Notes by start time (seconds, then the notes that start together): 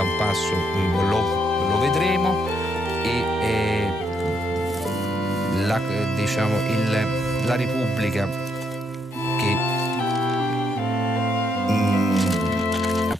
Already playing: E2 G4 A4 C6
0.94 B4 G5
1.32 C5
2.46 A4 A#4 A5
2.85 G4
3.23 G5
4.02 F2 A4 F5
4.84 G2 F4 B4 D5
5.70 C3 E4 C5 E5
9.15 C3 C4 E4 A5
9.57 F4
9.98 B2 E4 G4 G5
10.40 D4
10.78 A2 C4 A4 F5
11.16 C5
11.55 G2 B3
11.92 E5
12.32 F2 A3 C5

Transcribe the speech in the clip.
a un passo mm, lo, lo, vedremo e eh, la, diciamo, il, la Repubblica che mh, mm,